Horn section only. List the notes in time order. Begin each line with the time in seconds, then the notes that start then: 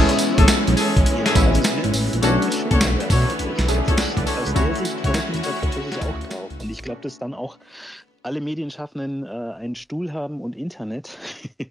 Already playing: C#4 G#4 A4
0.38 C#4 G#4 A4
0.77 C#4 G#4 A4
1.26 C#4 G#4 A4
2.23 D4 A4 C#5
2.71 D4 A4 C#5
3.10 D4 A4 C#5
3.88 D4 A4 C#5
4.26 D4 A4 C#5
4.56 E4 F#4 C#5
5.04 E4 F#4 C#5
5.43 E4 F#4 C#5
5.92 E4 F#4 C#5